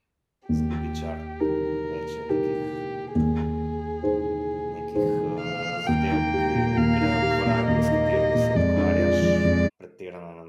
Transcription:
0, 0, Header, 1, 4, 480
1, 0, Start_track
1, 0, Key_signature, -3, "major"
1, 0, Tempo, 925926
1, 255, Time_signature, 3, 2, 24, 8
1, 733, Tempo, 872093
1, 2173, Tempo, 916031
1, 3613, Tempo, 886263
1, 5195, End_track
2, 0, Start_track
2, 0, Title_t, "Violin"
2, 0, Program_c, 0, 40
2, 251, Note_on_c, 0, 67, 29
2, 726, Note_on_c, 0, 70, 30
2, 734, Note_off_c, 0, 67, 0
2, 1215, Note_on_c, 0, 67, 35
2, 1223, Note_off_c, 0, 70, 0
2, 1683, Note_off_c, 0, 67, 0
2, 1687, Note_on_c, 0, 68, 38
2, 2632, Note_off_c, 0, 68, 0
2, 2647, Note_on_c, 0, 68, 36
2, 2887, Note_off_c, 0, 68, 0
2, 2890, Note_on_c, 0, 77, 48
2, 3136, Note_on_c, 0, 79, 41
2, 3144, Note_off_c, 0, 77, 0
2, 3610, Note_on_c, 0, 77, 47
2, 3618, Note_off_c, 0, 79, 0
2, 4091, Note_off_c, 0, 77, 0
2, 4095, Note_on_c, 0, 75, 46
2, 4578, Note_on_c, 0, 74, 52
2, 4586, Note_off_c, 0, 75, 0
2, 5195, Note_off_c, 0, 74, 0
2, 5195, End_track
3, 0, Start_track
3, 0, Title_t, "Grand piano"
3, 0, Program_c, 1, 0
3, 255, Note_on_c, 1, 39, 28
3, 355, Control_c, 1, 64, 127
3, 718, Note_off_c, 1, 39, 0
3, 729, Note_on_c, 1, 63, 24
3, 731, Note_on_c, 1, 67, 24
3, 733, Note_on_c, 1, 70, 25
3, 1193, Note_off_c, 1, 63, 0
3, 1194, Note_off_c, 1, 67, 0
3, 1195, Note_off_c, 1, 70, 0
3, 1217, Note_on_c, 1, 63, 27
3, 1219, Note_on_c, 1, 67, 27
3, 1222, Note_on_c, 1, 70, 29
3, 1665, Note_off_c, 1, 63, 0
3, 1666, Note_off_c, 1, 67, 0
3, 1668, Note_off_c, 1, 70, 0
3, 1690, Note_on_c, 1, 39, 36
3, 1696, Control_c, 1, 64, 0
3, 1792, Control_c, 1, 64, 127
3, 2159, Note_off_c, 1, 39, 0
3, 2172, Note_on_c, 1, 63, 27
3, 2173, Note_on_c, 1, 68, 28
3, 2173, Note_on_c, 1, 72, 31
3, 2630, Note_off_c, 1, 63, 0
3, 2631, Note_off_c, 1, 68, 0
3, 2631, Note_off_c, 1, 72, 0
3, 2657, Note_on_c, 1, 63, 29
3, 2657, Note_on_c, 1, 72, 29
3, 2658, Note_on_c, 1, 68, 29
3, 3122, Note_off_c, 1, 63, 0
3, 3122, Note_off_c, 1, 72, 0
3, 3123, Note_off_c, 1, 68, 0
3, 3144, Note_on_c, 1, 39, 31
3, 3150, Control_c, 1, 64, 0
3, 3231, Control_c, 1, 64, 127
3, 3265, Note_on_c, 1, 63, 25
3, 3382, Note_on_c, 1, 67, 23
3, 3451, Note_off_c, 1, 63, 0
3, 3493, Note_on_c, 1, 46, 24
3, 3568, Note_off_c, 1, 67, 0
3, 3601, Note_off_c, 1, 39, 0
3, 3609, Note_on_c, 1, 39, 29
3, 3685, Note_off_c, 1, 46, 0
3, 3737, Note_on_c, 1, 63, 25
3, 3854, Note_on_c, 1, 67, 24
3, 3930, Note_off_c, 1, 63, 0
3, 3982, Note_on_c, 1, 46, 25
3, 4049, Note_off_c, 1, 67, 0
3, 4093, Note_off_c, 1, 39, 0
3, 4101, Note_on_c, 1, 39, 30
3, 4173, Note_off_c, 1, 46, 0
3, 4225, Note_on_c, 1, 63, 27
3, 4342, Note_on_c, 1, 67, 23
3, 4412, Note_off_c, 1, 63, 0
3, 4462, Note_on_c, 1, 46, 26
3, 4529, Note_off_c, 1, 67, 0
3, 4562, Note_off_c, 1, 39, 0
3, 4572, Note_on_c, 1, 41, 30
3, 4578, Note_off_c, 1, 46, 0
3, 4584, Control_c, 1, 64, 0
3, 4675, Control_c, 1, 64, 127
3, 4690, Note_on_c, 1, 62, 25
3, 4809, Note_on_c, 1, 65, 27
3, 4883, Note_off_c, 1, 62, 0
3, 4931, Note_on_c, 1, 53, 24
3, 5002, Note_off_c, 1, 65, 0
3, 5049, Note_off_c, 1, 41, 0
3, 5057, Note_on_c, 1, 41, 28
3, 5124, Note_off_c, 1, 53, 0
3, 5195, Note_off_c, 1, 41, 0
3, 5195, End_track
4, 0, Start_track
4, 0, Title_t, "Cello"
4, 0, Program_c, 2, 42
4, 3147, Note_on_c, 2, 58, 33
4, 4569, Note_on_c, 2, 56, 36
4, 4577, Note_off_c, 2, 58, 0
4, 5195, Note_off_c, 2, 56, 0
4, 5195, End_track
0, 0, End_of_file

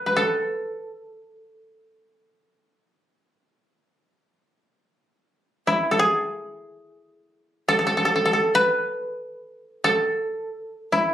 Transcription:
0, 0, Header, 1, 2, 480
1, 0, Start_track
1, 0, Tempo, 500000
1, 10686, End_track
2, 0, Start_track
2, 0, Title_t, "Koto"
2, 0, Program_c, 0, 107
2, 0, Note_on_c, 0, 69, 55
2, 60, Note_on_c, 0, 71, 46
2, 154, Note_off_c, 0, 69, 0
2, 158, Note_on_c, 0, 69, 63
2, 1765, Note_off_c, 0, 71, 0
2, 2648, Note_off_c, 0, 69, 0
2, 5446, Note_on_c, 0, 64, 64
2, 5676, Note_on_c, 0, 69, 61
2, 5754, Note_on_c, 0, 68, 85
2, 5812, Note_off_c, 0, 69, 0
2, 7377, Note_on_c, 0, 69, 84
2, 7435, Note_off_c, 0, 68, 0
2, 7473, Note_off_c, 0, 69, 0
2, 7476, Note_on_c, 0, 69, 57
2, 7548, Note_off_c, 0, 69, 0
2, 7551, Note_on_c, 0, 69, 70
2, 7619, Note_off_c, 0, 64, 0
2, 7648, Note_off_c, 0, 69, 0
2, 7652, Note_on_c, 0, 69, 62
2, 7725, Note_off_c, 0, 69, 0
2, 7729, Note_on_c, 0, 69, 72
2, 7826, Note_off_c, 0, 69, 0
2, 7829, Note_on_c, 0, 69, 54
2, 7920, Note_off_c, 0, 69, 0
2, 7924, Note_on_c, 0, 69, 63
2, 7995, Note_off_c, 0, 69, 0
2, 7999, Note_on_c, 0, 69, 62
2, 8207, Note_on_c, 0, 71, 91
2, 9445, Note_off_c, 0, 69, 0
2, 9448, Note_on_c, 0, 69, 88
2, 9912, Note_off_c, 0, 71, 0
2, 10487, Note_on_c, 0, 64, 59
2, 10686, Note_off_c, 0, 64, 0
2, 10686, Note_off_c, 0, 69, 0
2, 10686, End_track
0, 0, End_of_file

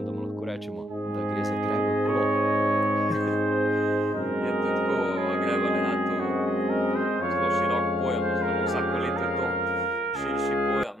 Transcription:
0, 0, Header, 1, 6, 480
1, 0, Start_track
1, 0, Key_signature, -4, "major"
1, 0, Tempo, 1162791
1, 375, Time_signature, 3, 2, 24, 8
1, 854, Tempo, 1041667
1, 1814, Tempo, 1029160
1, 2774, Tempo, 985222
1, 4694, Tempo, 1056338
1, 5004, End_track
2, 0, Start_track
2, 0, Title_t, "Trumpet section"
2, 0, Program_c, 0, 61
2, 373, Note_on_c, 0, 75, 63
2, 1314, Note_off_c, 0, 75, 0
2, 1333, Note_on_c, 0, 75, 60
2, 1804, Note_off_c, 0, 75, 0
2, 1808, Note_on_c, 0, 75, 63
2, 2283, Note_off_c, 0, 75, 0
2, 2290, Note_on_c, 0, 75, 60
2, 2760, Note_off_c, 0, 75, 0
2, 2775, Note_on_c, 0, 75, 61
2, 3250, Note_off_c, 0, 75, 0
2, 3262, Note_on_c, 0, 77, 68
2, 4610, Note_off_c, 0, 77, 0
2, 4693, Note_on_c, 0, 77, 64
2, 5004, Note_off_c, 0, 77, 0
2, 5004, End_track
3, 0, Start_track
3, 0, Title_t, "Flugelhorn"
3, 0, Program_c, 1, 56
3, 0, Note_on_c, 1, 60, 47
3, 234, Note_off_c, 1, 60, 0
3, 375, Note_on_c, 1, 68, 88
3, 854, Note_on_c, 1, 73, 88
3, 861, Note_off_c, 1, 68, 0
3, 1338, Note_on_c, 1, 72, 74
3, 1344, Note_off_c, 1, 73, 0
3, 1810, Note_off_c, 1, 72, 0
3, 1813, Note_on_c, 1, 70, 90
3, 2290, Note_on_c, 1, 68, 87
3, 2297, Note_off_c, 1, 70, 0
3, 2768, Note_on_c, 1, 66, 70
3, 2775, Note_off_c, 1, 68, 0
3, 2894, Note_off_c, 1, 66, 0
3, 2897, Note_on_c, 1, 68, 71
3, 3011, Note_on_c, 1, 70, 80
3, 3019, Note_off_c, 1, 68, 0
3, 3135, Note_on_c, 1, 72, 80
3, 3142, Note_off_c, 1, 70, 0
3, 3264, Note_on_c, 1, 73, 94
3, 3272, Note_off_c, 1, 72, 0
3, 3611, Note_off_c, 1, 73, 0
3, 3737, Note_on_c, 1, 72, 75
3, 3854, Note_on_c, 1, 70, 83
3, 3861, Note_off_c, 1, 72, 0
3, 3977, Note_on_c, 1, 67, 76
3, 3984, Note_off_c, 1, 70, 0
3, 4096, Note_on_c, 1, 68, 80
3, 4103, Note_off_c, 1, 67, 0
3, 4213, Note_on_c, 1, 70, 84
3, 4220, Note_off_c, 1, 68, 0
3, 4695, Note_on_c, 1, 68, 96
3, 4702, Note_off_c, 1, 70, 0
3, 5004, Note_off_c, 1, 68, 0
3, 5004, End_track
4, 0, Start_track
4, 0, Title_t, "Trombone section"
4, 0, Program_c, 2, 61
4, 0, Note_on_c, 2, 60, 43
4, 230, Note_off_c, 2, 60, 0
4, 376, Note_on_c, 2, 60, 63
4, 1315, Note_off_c, 2, 60, 0
4, 1332, Note_on_c, 2, 60, 63
4, 1801, Note_off_c, 2, 60, 0
4, 1807, Note_on_c, 2, 60, 59
4, 2282, Note_off_c, 2, 60, 0
4, 2294, Note_on_c, 2, 60, 64
4, 2763, Note_off_c, 2, 60, 0
4, 2769, Note_on_c, 2, 60, 65
4, 3247, Note_off_c, 2, 60, 0
4, 3255, Note_on_c, 2, 61, 70
4, 4614, Note_off_c, 2, 61, 0
4, 4697, Note_on_c, 2, 61, 64
4, 5004, Note_off_c, 2, 61, 0
4, 5004, End_track
5, 0, Start_track
5, 0, Title_t, "Euphonium"
5, 0, Program_c, 3, 58
5, 0, Note_on_c, 3, 58, 49
5, 129, Note_off_c, 3, 58, 0
5, 132, Note_on_c, 3, 56, 41
5, 368, Note_off_c, 3, 56, 0
5, 371, Note_on_c, 3, 56, 69
5, 1313, Note_off_c, 3, 56, 0
5, 1333, Note_on_c, 3, 56, 67
5, 1804, Note_off_c, 3, 56, 0
5, 1812, Note_on_c, 3, 56, 63
5, 2212, Note_off_c, 3, 56, 0
5, 2291, Note_on_c, 3, 56, 62
5, 2761, Note_off_c, 3, 56, 0
5, 2768, Note_on_c, 3, 56, 71
5, 3247, Note_off_c, 3, 56, 0
5, 3260, Note_on_c, 3, 56, 69
5, 4543, Note_off_c, 3, 56, 0
5, 4695, Note_on_c, 3, 56, 71
5, 5004, Note_off_c, 3, 56, 0
5, 5004, End_track
6, 0, Start_track
6, 0, Title_t, "Tuba"
6, 0, Program_c, 4, 58
6, 0, Note_on_c, 4, 44, 46
6, 227, Note_off_c, 4, 44, 0
6, 374, Note_on_c, 4, 44, 64
6, 1794, Note_off_c, 4, 44, 0
6, 1811, Note_on_c, 4, 42, 62
6, 3175, Note_off_c, 4, 42, 0
6, 3258, Note_on_c, 4, 41, 64
6, 4541, Note_off_c, 4, 41, 0
6, 4694, Note_on_c, 4, 37, 62
6, 5004, Note_off_c, 4, 37, 0
6, 5004, End_track
0, 0, End_of_file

